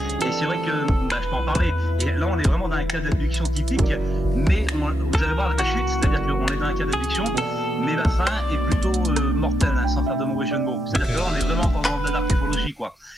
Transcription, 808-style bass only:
0.00 0.17 C#2 loud
0.89 1.34 E1 loud
1.33 1.54 B1 medium
1.55 2.41 E2 loud
2.45 3.09 E1 loud
3.12 3.76 B1 loud
3.79 4.22 F#1 loud
4.24 4.45 F#1 medium
4.47 5.11 C#2 loud
5.14 5.60 C#2 loud
5.59 5.82 A#1 loud
5.81 6.02 C#2 medium
6.03 6.94 F#1 loud
6.93 7.17 C#2 loud
7.15 7.36 F#1 medium
8.05 8.69 B1 loud
8.72 9.58 B1 loud
9.61 10.04 B1 loud
10.96 11.39 E1 loud
11.41 11.62 E1 loud
11.63 12.27 E1 loud
12.30 12.68 E1 loud

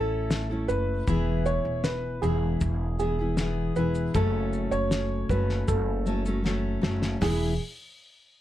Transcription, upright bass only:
0.00 0.65 A1 loud
0.69 1.04 F#1 medium
1.07 1.61 E1 medium
1.65 2.19 E1 medium
2.23 2.58 E1 loud
2.61 3.72 E1 loud
3.76 4.11 E1 medium
4.14 4.68 F#1 medium
4.72 5.26 F#1 medium
5.29 5.65 F#1 loud
5.68 6.79 F#1 loud
6.83 7.18 F#1 medium
7.21 7.57 E1 loud

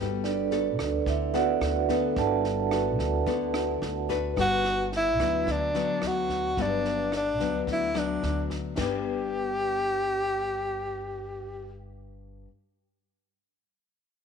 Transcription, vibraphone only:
0.24 1.03 D4 medium
0.24 1.03 A4 medium
0.24 1.03 B4 medium
0.24 1.03 D5 medium
1.08 1.34 E4 medium
1.08 1.34 E5 medium
1.34 1.86 F#4 medium
1.34 1.86 B4 medium
1.34 1.86 D5 medium
1.34 1.85 F#5 medium
1.90 2.17 D4 soft
1.90 2.17 A4 soft
1.90 2.17 B4 soft
1.90 2.16 D5 medium
2.18 2.97 A4 medium
2.18 2.96 D5 medium
2.18 2.96 F#5 medium
2.18 2.96 A5 medium

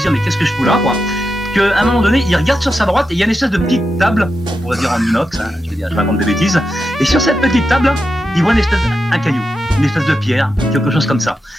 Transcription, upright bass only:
0.04 1.77 G#1 medium
1.81 3.54 D#2 medium
3.57 5.29 F2 medium
5.33 7.05 E2 medium
7.08 8.20 D#2 medium
8.24 8.51 F#2 medium
8.53 8.80 C#2 medium
8.83 9.66 A#2 medium
9.70 10.54 G#2 medium
10.57 11.27 A#2 medium

